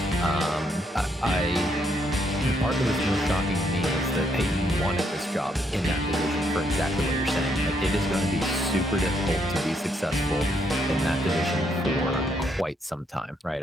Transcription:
0.00 0.11 G2 medium
0.00 0.95 G4 medium
0.00 0.95 A#4 medium
0.00 0.95 D5 medium
0.12 0.39 F2 medium
0.12 0.40 F3 medium
0.12 kick medium
0.12 closed hi-hat medium
0.40 snare loud
0.40 closed hi-hat medium
0.55 snare soft
0.70 closed hi-hat medium
0.98 3.25 G4 medium
0.98 3.25 A#4 medium
0.98 3.25 D5 medium
0.98 kick loud
0.98 closed hi-hat medium
1.26 2.08 D2 medium
1.26 2.12 D3 loud
1.26 kick loud
1.26 closed hi-hat medium
1.55 snare loud
1.55 closed hi-hat medium
1.84 closed hi-hat medium
2.12 2.39 G1 medium
2.12 2.40 G2 medium
2.12 kick loud
2.12 closed hi-hat medium
2.28 snare soft
2.41 2.94 C2 loud
2.41 2.97 C3 medium
2.41 kick medium
2.41 closed hi-hat medium
2.70 snare medium
2.84 snare medium
2.98 3.25 D2 medium
2.98 3.26 D3 loud
2.98 snare medium
3.13 snare medium
3.26 3.80 G1 medium
3.26 3.84 G2 medium
3.26 5.55 A#3 medium
3.26 5.55 G4 medium
3.26 5.55 D5 medium
3.26 kick loud
3.26 closed hi-hat medium
3.55 closed hi-hat medium
3.83 4.37 C2 medium
3.83 4.41 C3 medium
3.83 snare loud
3.83 closed hi-hat medium
4.12 closed hi-hat medium
4.40 4.68 G1 medium
4.40 4.70 G2 medium
4.40 kick loud
4.40 closed hi-hat medium
4.69 4.96 F2 medium
4.69 4.98 F3 medium
4.69 kick medium
4.69 closed hi-hat medium
4.98 snare loud
4.98 closed hi-hat medium
5.13 snare soft
5.26 closed hi-hat medium
5.55 7.83 A#3 medium
5.55 7.83 D4 medium
5.55 7.83 G4 medium
5.55 kick loud
5.55 closed hi-hat medium
5.71 snare soft
5.84 6.66 D2 medium
5.84 6.70 D3 loud
5.84 kick loud
5.84 closed hi-hat medium
6.13 snare loud
6.13 closed hi-hat medium
6.42 closed hi-hat medium
6.70 6.97 G1 loud
6.70 6.98 G2 medium
6.70 kick medium
6.70 closed hi-hat medium
6.86 snare soft
6.98 7.52 C2 medium
6.98 7.55 C3 loud
6.98 kick medium
6.98 closed hi-hat medium
7.27 snare loud
7.27 closed hi-hat medium
7.43 snare soft
7.55 7.82 D2 medium
7.55 7.84 D3 loud
7.55 kick loud
7.55 closed hi-hat medium
7.84 8.38 G1 loud
7.84 8.41 G2 loud
7.84 10.12 G3 medium
7.84 10.11 A#3 medium
7.84 10.11 D4 medium
7.84 kick loud
7.84 closed hi-hat medium
7.99 snare soft
8.13 closed hi-hat medium
8.40 8.94 C2 medium
8.40 8.98 C3 medium
8.40 snare loud
8.40 closed hi-hat medium
8.70 closed hi-hat medium
8.98 9.25 G1 medium
8.98 9.27 G2 loud
8.98 kick medium
8.98 closed hi-hat medium
9.14 snare soft
9.26 9.54 F2 loud
9.26 9.55 F3 medium
9.26 kick medium
9.26 closed hi-hat medium
9.55 snare loud
9.55 closed hi-hat medium
9.71 snare soft
9.84 closed hi-hat medium
10.12 10.40 D2 loud
10.12 10.41 D3 medium
10.12 12.41 G3 medium
10.12 12.41 A#3 medium
10.12 12.40 D4 medium
10.12 kick loud
10.12 closed hi-hat medium
10.41 10.68 G1 loud
10.41 10.70 G2 loud
10.41 kick medium
10.41 closed hi-hat medium
10.70 11.24 C2 medium
10.70 11.27 C3 loud
10.70 snare loud
10.70 closed hi-hat medium
10.99 closed hi-hat medium
11.27 11.81 F2 medium
11.27 11.84 F3 loud
11.27 snare medium
11.42 snare medium
11.56 high tom medium
11.71 high tom medium
11.85 12.38 C2 medium
11.85 12.42 C3 medium
11.85 mid tom medium
11.99 mid tom medium
12.13 floor tom medium
12.27 floor tom medium
12.42 12.61 G1 medium
12.42 kick medium
12.42 crash medium

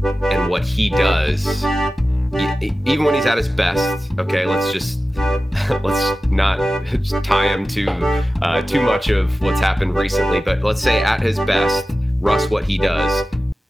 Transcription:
0.00 0.43 G1 loud
0.00 0.10 D4 medium
0.00 0.10 G4 medium
0.04 0.10 B4 loud
0.21 0.46 D4 medium
0.21 0.46 G4 medium
0.21 0.46 B4 loud
0.57 0.85 B1 medium
0.91 1.21 B1 medium
0.91 1.10 D4 medium
0.91 1.10 G4 medium
0.91 1.11 B4 loud
1.28 1.84 G1 loud
1.45 1.51 D4 medium
1.45 1.51 G4 medium
1.45 1.52 A4 medium
1.62 1.87 D4 loud
1.62 1.87 G4 medium
1.62 1.88 D5 loud
1.98 2.26 B1 medium
2.33 2.61 B1 medium
2.33 2.52 D4 medium
2.33 2.52 G4 medium
2.33 2.52 D5 medium
2.69 3.25 G1 medium
2.86 2.92 D4 medium
2.86 2.93 G4 medium
2.86 2.93 B4 medium
3.04 3.29 D4 medium
3.04 3.29 G4 medium
3.04 3.29 D5 medium
3.39 3.68 B1 medium
3.74 4.03 B1 medium
3.74 3.93 D4 medium
3.74 3.93 G4 medium
3.74 3.94 B4 loud
4.10 4.67 G1 medium
4.27 4.34 D4 medium
4.27 4.34 G4 medium
4.27 4.34 A4 medium
4.45 4.70 D4 medium
4.45 4.70 G4 medium
4.45 4.71 B4 medium
4.81 5.09 B1 medium
5.16 5.45 B1 medium
5.16 5.35 D4 medium
5.16 5.35 G4 medium
5.16 5.36 B4 medium
5.52 6.09 G1 medium
5.70 5.76 D4 medium
5.70 5.76 G4 medium
5.70 5.76 B4 medium
5.87 6.12 D4 medium
5.87 6.12 G4 medium
5.87 6.12 B4 loud
6.23 6.51 B1 medium
6.57 6.87 B1 medium
6.57 6.76 D4 medium
6.57 6.77 G4 medium
6.57 6.77 B4 medium
6.94 7.51 G1 medium
7.11 7.18 D4 medium
7.11 7.18 G4 medium
7.11 7.18 A4 medium
7.29 7.54 D4 medium
7.29 7.54 G4 medium
7.29 7.54 B4 loud
7.65 7.93 B1 medium
8.00 8.29 B1 medium
8.00 8.19 D4 medium
8.00 8.19 G4 medium
8.00 8.19 A4 loud
8.35 8.92 G1 medium
8.53 8.59 D4 medium
8.53 8.59 G4 medium
8.53 8.60 B4 medium
8.71 8.96 D4 medium
8.71 8.96 G4 medium
8.71 8.96 B4 medium
9.06 9.35 B1 medium
9.41 9.70 B1 medium
9.41 9.60 D4 medium
9.41 9.60 G4 medium
9.41 9.61 D5 medium
9.77 10.34 G1 medium
9.95 10.01 D4 medium
9.95 10.01 G4 medium
9.95 10.01 B4 medium
10.12 10.37 D4 medium
10.12 10.37 G4 medium
10.12 10.37 B4 medium
10.48 10.76 B1 medium
10.83 11.12 B1 medium
10.83 11.02 D4 medium
10.83 11.02 G4 medium
10.83 11.02 D5 medium
11.18 11.75 G1 medium
11.36 11.43 D4 medium
11.36 11.43 G4 medium
11.36 11.43 D5 medium
11.53 11.79 D4 medium
11.53 11.79 G4 medium
11.53 11.79 B4 loud
11.89 12.18 B1 medium
12.25 12.54 B1 medium
12.25 12.44 D4 medium
12.25 12.44 G4 medium
12.25 12.44 A4 medium
12.62 13.18 G1 medium
12.79 12.85 D4 medium
12.79 12.85 G4 medium
12.79 12.85 B4 medium
12.96 13.21 D4 medium
12.96 13.21 G4 medium
12.96 13.21 B4 medium
13.33 13.52 B1 medium

